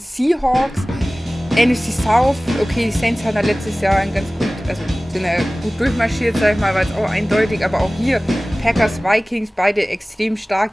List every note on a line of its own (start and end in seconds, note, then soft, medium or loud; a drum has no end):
0.54 snare medium
0.77 mid tom medium
0.89 floor tom medium
1.01 1.23 E1 medium
1.01 kick loud
1.01 open hi-hat medium
1.25 1.48 E1 medium
1.25 open hi-hat medium
1.50 1.94 E1 medium
1.50 snare loud
1.50 open hi-hat medium
1.75 open hi-hat medium
1.98 2.43 E2 medium
1.98 kick loud
1.98 open hi-hat medium
2.23 kick medium
2.23 open hi-hat medium
2.46 2.69 E1 medium
2.46 snare loud
2.46 open hi-hat medium
2.71 2.93 G#1 medium
2.71 kick medium
2.71 open hi-hat medium
2.95 3.17 E1 medium
2.95 kick loud
2.95 open hi-hat medium
3.18 3.41 E1 medium
3.18 open hi-hat medium
3.43 3.66 E1 medium
3.43 snare loud
3.43 open hi-hat medium
3.67 3.90 E1 medium
3.67 open hi-hat medium
3.91 4.14 E1 medium
3.91 kick loud
3.91 open hi-hat medium
4.16 4.39 E1 medium
4.16 kick medium
4.16 open hi-hat medium
4.40 4.63 B1 medium
4.40 snare loud
4.40 open hi-hat medium
4.65 4.87 G#1 medium
4.65 kick medium
4.65 open hi-hat medium
4.77 snare soft
4.88 5.12 E1 loud
4.88 kick loud
4.88 open hi-hat medium
5.13 5.36 E1 medium
5.13 open hi-hat medium
5.38 5.83 E1 medium
5.38 snare loud
5.38 open hi-hat medium
5.62 open hi-hat medium
5.86 6.31 E2 medium
5.86 kick loud
5.86 open hi-hat medium
6.11 kick medium
6.11 open hi-hat medium
6.34 6.57 E1 medium
6.34 snare loud
6.34 open hi-hat medium
6.59 6.81 G#1 medium
6.59 kick medium
6.59 open hi-hat medium
6.71 snare soft
6.82 7.05 E1 loud
6.82 kick loud
6.82 open hi-hat medium
7.07 7.29 E1 medium
7.07 open hi-hat medium
7.31 7.54 E1 medium
7.31 snare loud
7.31 open hi-hat medium
7.55 7.78 E1 medium
7.55 open hi-hat medium
7.79 8.02 E1 medium
7.79 kick loud
7.79 open hi-hat medium
8.03 8.26 E1 medium
8.03 open hi-hat medium
8.28 8.50 B1 medium
8.28 snare loud
8.28 open hi-hat medium
8.52 8.74 G#1 medium
8.52 kick medium
8.52 open hi-hat soft
8.75 8.98 E1 medium
8.75 snare medium
8.75 floor tom loud
8.75 crash medium